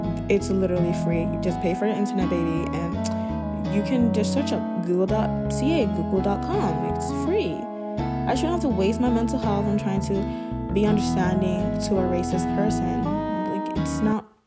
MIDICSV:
0, 0, Header, 1, 5, 480
1, 0, Start_track
1, 0, Key_signature, 4, "major"
1, 0, Tempo, 722022
1, 1466, Time_signature, 4, 2, 24, 8
1, 9394, End_track
2, 0, Start_track
2, 0, Title_t, "Steel-string acoustic guitar"
2, 0, Program_c, 0, 25
2, 21, Note_on_c, 0, 54, 54
2, 27, Note_on_c, 0, 59, 57
2, 30, Note_on_c, 0, 64, 54
2, 33, Note_on_c, 0, 68, 55
2, 252, Note_off_c, 0, 68, 0
2, 256, Note_off_c, 0, 64, 0
2, 260, Note_on_c, 0, 68, 48
2, 263, Note_off_c, 0, 59, 0
2, 264, Note_off_c, 0, 54, 0
2, 264, Note_on_c, 0, 64, 53
2, 271, Note_on_c, 0, 59, 44
2, 500, Note_off_c, 0, 59, 0
2, 502, Note_off_c, 0, 64, 0
2, 503, Note_off_c, 0, 68, 0
2, 505, Note_on_c, 0, 52, 67
2, 505, Note_on_c, 0, 54, 72
2, 508, Note_on_c, 0, 59, 73
2, 510, Note_on_c, 0, 64, 82
2, 513, Note_on_c, 0, 68, 65
2, 976, Note_off_c, 0, 54, 0
2, 979, Note_on_c, 0, 54, 59
2, 980, Note_off_c, 0, 59, 0
2, 980, Note_off_c, 0, 64, 0
2, 981, Note_off_c, 0, 68, 0
2, 983, Note_on_c, 0, 59, 70
2, 985, Note_off_c, 0, 52, 0
2, 988, Note_on_c, 0, 64, 65
2, 989, Note_on_c, 0, 68, 67
2, 1467, Note_off_c, 0, 59, 0
2, 1467, Note_off_c, 0, 64, 0
2, 1467, Note_off_c, 0, 68, 0
2, 1468, Note_off_c, 0, 54, 0
2, 1468, Note_on_c, 0, 51, 69
2, 1470, Note_on_c, 0, 61, 83
2, 1471, Note_on_c, 0, 54, 71
2, 1473, Note_on_c, 0, 63, 80
2, 1473, Note_on_c, 0, 71, 91
2, 1700, Note_off_c, 0, 71, 0
2, 1706, Note_off_c, 0, 51, 0
2, 1707, Note_off_c, 0, 63, 0
2, 1708, Note_off_c, 0, 54, 0
2, 1708, Note_off_c, 0, 61, 0
2, 1708, Note_on_c, 0, 71, 47
2, 1715, Note_on_c, 0, 63, 40
2, 1720, Note_on_c, 0, 61, 37
2, 1940, Note_off_c, 0, 61, 0
2, 1944, Note_on_c, 0, 54, 60
2, 1945, Note_off_c, 0, 63, 0
2, 1947, Note_off_c, 0, 71, 0
2, 1948, Note_on_c, 0, 61, 57
2, 1953, Note_on_c, 0, 63, 64
2, 1957, Note_on_c, 0, 71, 65
2, 2176, Note_off_c, 0, 71, 0
2, 2181, Note_off_c, 0, 63, 0
2, 2184, Note_on_c, 0, 71, 51
2, 2185, Note_off_c, 0, 54, 0
2, 2186, Note_off_c, 0, 61, 0
2, 2189, Note_on_c, 0, 63, 43
2, 2196, Note_on_c, 0, 61, 45
2, 2418, Note_off_c, 0, 61, 0
2, 2419, Note_off_c, 0, 63, 0
2, 2421, Note_off_c, 0, 71, 0
2, 2421, Note_on_c, 0, 51, 70
2, 2424, Note_on_c, 0, 54, 72
2, 2426, Note_on_c, 0, 61, 75
2, 2427, Note_on_c, 0, 63, 83
2, 2429, Note_on_c, 0, 71, 87
2, 2892, Note_off_c, 0, 54, 0
2, 2899, Note_off_c, 0, 63, 0
2, 2900, Note_on_c, 0, 54, 67
2, 2901, Note_off_c, 0, 71, 0
2, 2903, Note_off_c, 0, 51, 0
2, 2903, Note_off_c, 0, 61, 0
2, 2905, Note_on_c, 0, 61, 69
2, 2907, Note_on_c, 0, 63, 65
2, 2908, Note_on_c, 0, 71, 66
2, 3373, Note_off_c, 0, 54, 0
2, 3376, Note_on_c, 0, 49, 71
2, 3376, Note_on_c, 0, 56, 75
2, 3377, Note_off_c, 0, 61, 0
2, 3379, Note_off_c, 0, 63, 0
2, 3379, Note_on_c, 0, 61, 80
2, 3382, Note_on_c, 0, 64, 76
2, 3383, Note_off_c, 0, 71, 0
2, 3385, Note_on_c, 0, 68, 85
2, 3847, Note_off_c, 0, 56, 0
2, 3855, Note_on_c, 0, 56, 56
2, 3858, Note_off_c, 0, 61, 0
2, 3858, Note_off_c, 0, 68, 0
2, 3860, Note_off_c, 0, 49, 0
2, 3861, Note_on_c, 0, 61, 62
2, 3862, Note_off_c, 0, 64, 0
2, 3865, Note_on_c, 0, 64, 69
2, 3866, Note_on_c, 0, 68, 63
2, 4088, Note_off_c, 0, 68, 0
2, 4092, Note_off_c, 0, 64, 0
2, 4096, Note_on_c, 0, 68, 55
2, 4099, Note_off_c, 0, 56, 0
2, 4100, Note_off_c, 0, 61, 0
2, 4100, Note_on_c, 0, 64, 42
2, 4108, Note_on_c, 0, 61, 40
2, 4333, Note_off_c, 0, 61, 0
2, 4338, Note_off_c, 0, 68, 0
2, 4339, Note_off_c, 0, 64, 0
2, 4339, Note_on_c, 0, 49, 73
2, 4341, Note_on_c, 0, 56, 69
2, 4341, Note_on_c, 0, 61, 73
2, 4346, Note_on_c, 0, 68, 79
2, 4347, Note_on_c, 0, 64, 74
2, 4814, Note_off_c, 0, 56, 0
2, 4822, Note_off_c, 0, 49, 0
2, 4822, Note_on_c, 0, 56, 55
2, 4825, Note_off_c, 0, 61, 0
2, 4825, Note_off_c, 0, 68, 0
2, 4828, Note_off_c, 0, 64, 0
2, 4828, Note_on_c, 0, 61, 64
2, 4830, Note_on_c, 0, 64, 66
2, 4833, Note_on_c, 0, 68, 65
2, 5301, Note_on_c, 0, 49, 68
2, 5302, Note_off_c, 0, 56, 0
2, 5304, Note_off_c, 0, 61, 0
2, 5305, Note_on_c, 0, 57, 85
2, 5307, Note_on_c, 0, 59, 74
2, 5308, Note_off_c, 0, 64, 0
2, 5308, Note_off_c, 0, 68, 0
2, 5311, Note_on_c, 0, 64, 96
2, 5313, Note_on_c, 0, 69, 89
2, 5535, Note_off_c, 0, 69, 0
2, 5538, Note_off_c, 0, 64, 0
2, 5542, Note_off_c, 0, 49, 0
2, 5543, Note_on_c, 0, 69, 49
2, 5544, Note_off_c, 0, 57, 0
2, 5545, Note_off_c, 0, 59, 0
2, 5546, Note_on_c, 0, 64, 41
2, 5554, Note_on_c, 0, 59, 40
2, 5780, Note_off_c, 0, 59, 0
2, 5783, Note_off_c, 0, 69, 0
2, 5784, Note_on_c, 0, 57, 61
2, 5785, Note_off_c, 0, 64, 0
2, 5788, Note_on_c, 0, 59, 57
2, 5793, Note_on_c, 0, 64, 59
2, 5794, Note_on_c, 0, 69, 56
2, 6015, Note_off_c, 0, 69, 0
2, 6021, Note_off_c, 0, 64, 0
2, 6023, Note_on_c, 0, 69, 51
2, 6024, Note_off_c, 0, 57, 0
2, 6026, Note_off_c, 0, 59, 0
2, 6029, Note_on_c, 0, 64, 48
2, 6036, Note_on_c, 0, 59, 45
2, 6258, Note_off_c, 0, 59, 0
2, 6260, Note_off_c, 0, 64, 0
2, 6260, Note_on_c, 0, 49, 84
2, 6263, Note_off_c, 0, 69, 0
2, 6264, Note_on_c, 0, 57, 95
2, 6266, Note_on_c, 0, 59, 100
2, 6268, Note_on_c, 0, 64, 88
2, 6270, Note_on_c, 0, 69, 89
2, 6734, Note_off_c, 0, 57, 0
2, 6742, Note_off_c, 0, 49, 0
2, 6742, Note_on_c, 0, 57, 65
2, 6743, Note_off_c, 0, 59, 0
2, 6745, Note_off_c, 0, 69, 0
2, 6746, Note_on_c, 0, 59, 77
2, 6747, Note_off_c, 0, 64, 0
2, 6749, Note_on_c, 0, 64, 66
2, 6753, Note_on_c, 0, 69, 81
2, 7222, Note_off_c, 0, 57, 0
2, 7222, Note_on_c, 0, 52, 75
2, 7225, Note_on_c, 0, 54, 73
2, 7228, Note_off_c, 0, 59, 0
2, 7228, Note_off_c, 0, 64, 0
2, 7228, Note_off_c, 0, 69, 0
2, 7230, Note_on_c, 0, 59, 83
2, 7231, Note_on_c, 0, 64, 78
2, 7232, Note_on_c, 0, 68, 79
2, 7698, Note_off_c, 0, 54, 0
2, 7701, Note_on_c, 0, 54, 61
2, 7702, Note_off_c, 0, 59, 0
2, 7702, Note_off_c, 0, 64, 0
2, 7703, Note_off_c, 0, 52, 0
2, 7705, Note_on_c, 0, 59, 64
2, 7706, Note_off_c, 0, 68, 0
2, 7710, Note_on_c, 0, 64, 66
2, 7714, Note_on_c, 0, 68, 70
2, 7935, Note_off_c, 0, 68, 0
2, 7942, Note_off_c, 0, 54, 0
2, 7943, Note_off_c, 0, 64, 0
2, 7943, Note_on_c, 0, 68, 49
2, 7944, Note_off_c, 0, 59, 0
2, 7951, Note_on_c, 0, 64, 46
2, 7957, Note_on_c, 0, 59, 35
2, 8178, Note_off_c, 0, 59, 0
2, 8179, Note_off_c, 0, 64, 0
2, 8181, Note_off_c, 0, 68, 0
2, 8183, Note_on_c, 0, 52, 87
2, 8185, Note_on_c, 0, 54, 79
2, 8186, Note_on_c, 0, 59, 84
2, 8187, Note_on_c, 0, 64, 85
2, 8189, Note_on_c, 0, 68, 79
2, 8657, Note_off_c, 0, 54, 0
2, 8660, Note_on_c, 0, 54, 60
2, 8662, Note_off_c, 0, 59, 0
2, 8663, Note_off_c, 0, 52, 0
2, 8664, Note_off_c, 0, 68, 0
2, 8665, Note_off_c, 0, 64, 0
2, 8665, Note_on_c, 0, 59, 57
2, 8672, Note_on_c, 0, 68, 73
2, 9145, Note_off_c, 0, 59, 0
2, 9145, Note_on_c, 0, 51, 75
2, 9146, Note_off_c, 0, 54, 0
2, 9147, Note_on_c, 0, 61, 77
2, 9148, Note_off_c, 0, 68, 0
2, 9149, Note_on_c, 0, 54, 83
2, 9152, Note_on_c, 0, 63, 90
2, 9152, Note_on_c, 0, 71, 83
2, 9377, Note_off_c, 0, 71, 0
2, 9381, Note_off_c, 0, 63, 0
2, 9385, Note_off_c, 0, 51, 0
2, 9386, Note_off_c, 0, 54, 0
2, 9386, Note_off_c, 0, 61, 0
2, 9394, End_track
3, 0, Start_track
3, 0, Title_t, "Bass clarinet"
3, 0, Program_c, 1, 71
3, 0, Note_on_c, 1, 56, 98
3, 238, Note_off_c, 1, 56, 0
3, 514, Note_on_c, 1, 56, 95
3, 995, Note_on_c, 1, 59, 99
3, 1005, Note_off_c, 1, 56, 0
3, 1475, Note_on_c, 1, 61, 103
3, 1485, Note_off_c, 1, 59, 0
3, 1950, Note_off_c, 1, 61, 0
3, 1954, Note_on_c, 1, 57, 97
3, 2275, Note_on_c, 1, 56, 81
3, 2285, Note_off_c, 1, 57, 0
3, 2434, Note_on_c, 1, 54, 89
3, 2444, Note_off_c, 1, 56, 0
3, 2907, Note_on_c, 1, 57, 103
3, 2917, Note_off_c, 1, 54, 0
3, 3206, Note_off_c, 1, 57, 0
3, 3386, Note_on_c, 1, 56, 100
3, 4078, Note_off_c, 1, 56, 0
3, 4110, Note_on_c, 1, 59, 92
3, 4714, Note_on_c, 1, 61, 90
3, 4724, Note_off_c, 1, 59, 0
3, 4833, Note_on_c, 1, 56, 86
3, 4843, Note_off_c, 1, 61, 0
3, 5319, Note_on_c, 1, 59, 96
3, 5329, Note_off_c, 1, 56, 0
3, 5674, Note_on_c, 1, 57, 74
3, 5684, Note_off_c, 1, 59, 0
3, 6629, Note_off_c, 1, 57, 0
3, 7232, Note_on_c, 1, 59, 93
3, 7473, Note_on_c, 1, 56, 111
3, 7483, Note_off_c, 1, 59, 0
3, 7948, Note_off_c, 1, 56, 0
3, 7957, Note_on_c, 1, 59, 92
3, 8174, Note_off_c, 1, 59, 0
3, 8198, Note_on_c, 1, 59, 106
3, 8644, Note_off_c, 1, 59, 0
3, 8678, Note_on_c, 1, 63, 124
3, 9124, Note_off_c, 1, 63, 0
3, 9154, Note_on_c, 1, 61, 103
3, 9394, Note_off_c, 1, 61, 0
3, 9394, End_track
4, 0, Start_track
4, 0, Title_t, "Fingered electric bass"
4, 0, Program_c, 2, 33
4, 27, Note_on_c, 2, 32, 82
4, 224, Note_off_c, 2, 32, 0
4, 268, Note_on_c, 2, 28, 80
4, 660, Note_off_c, 2, 28, 0
4, 745, Note_on_c, 2, 32, 82
4, 1139, Note_off_c, 2, 32, 0
4, 1465, Note_on_c, 2, 39, 98
4, 1662, Note_off_c, 2, 39, 0
4, 1706, Note_on_c, 2, 39, 88
4, 1903, Note_off_c, 2, 39, 0
4, 1946, Note_on_c, 2, 42, 76
4, 2142, Note_off_c, 2, 42, 0
4, 2188, Note_on_c, 2, 39, 84
4, 2580, Note_off_c, 2, 39, 0
4, 2664, Note_on_c, 2, 42, 82
4, 3058, Note_off_c, 2, 42, 0
4, 3383, Note_on_c, 2, 37, 103
4, 3580, Note_off_c, 2, 37, 0
4, 3624, Note_on_c, 2, 37, 99
4, 3821, Note_off_c, 2, 37, 0
4, 3866, Note_on_c, 2, 40, 76
4, 4062, Note_off_c, 2, 40, 0
4, 4104, Note_on_c, 2, 37, 81
4, 4497, Note_off_c, 2, 37, 0
4, 4584, Note_on_c, 2, 40, 98
4, 4978, Note_off_c, 2, 40, 0
4, 5305, Note_on_c, 2, 37, 108
4, 5501, Note_off_c, 2, 37, 0
4, 5547, Note_on_c, 2, 37, 94
4, 5742, Note_off_c, 2, 37, 0
4, 5787, Note_on_c, 2, 40, 86
4, 5982, Note_off_c, 2, 40, 0
4, 6024, Note_on_c, 2, 37, 93
4, 6220, Note_off_c, 2, 37, 0
4, 6267, Note_on_c, 2, 40, 85
4, 6462, Note_off_c, 2, 40, 0
4, 6627, Note_on_c, 2, 39, 92
4, 6724, Note_off_c, 2, 39, 0
4, 6749, Note_on_c, 2, 37, 71
4, 6845, Note_off_c, 2, 37, 0
4, 6988, Note_on_c, 2, 35, 77
4, 7085, Note_off_c, 2, 35, 0
4, 7108, Note_on_c, 2, 37, 89
4, 7204, Note_off_c, 2, 37, 0
4, 7228, Note_on_c, 2, 28, 101
4, 7423, Note_off_c, 2, 28, 0
4, 7472, Note_on_c, 2, 28, 103
4, 7666, Note_off_c, 2, 28, 0
4, 7709, Note_on_c, 2, 32, 81
4, 7903, Note_off_c, 2, 32, 0
4, 7948, Note_on_c, 2, 28, 91
4, 8340, Note_off_c, 2, 28, 0
4, 8428, Note_on_c, 2, 32, 84
4, 8820, Note_off_c, 2, 32, 0
4, 9146, Note_on_c, 2, 39, 100
4, 9342, Note_off_c, 2, 39, 0
4, 9394, End_track
5, 0, Start_track
5, 0, Title_t, "Muted fingered electric bass strokes"
5, 6510, Note_on_c, 9, 29, 48
5, 6577, Note_off_c, 9, 29, 0
5, 9394, End_track
0, 0, End_of_file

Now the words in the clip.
it's literally free. You just pay for the internet, baby, and you can just search up google.ca, google.com. Like, it's free. I shouldn't have to waste my mental health on trying to be understanding to a racist person. Like, it's not